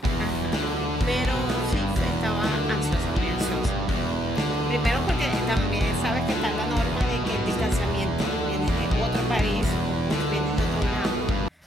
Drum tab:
HH |o---o---o---o---|o---o---o---o---|o---o---o---o---|o---o---o-------|
SD |----o-------o---|----o-------o---|----o-------o---|----o-------o-o-|
T2 |----------------|----------------|----------------|-------------o--|
FT |----------------|----------------|----------------|---------------o|
BD |o-------o-o---o-|o-------o-o---o-|o-------o-o---o-|o-------o-o-----|

HH |o---o---o---o---|o---o---o---o---|
SD |----o-------o---|----o-------o---|
T2 |----------------|----------------|
FT |----------------|----------------|
BD |o-------o-o---o-|o-------o-o---o-|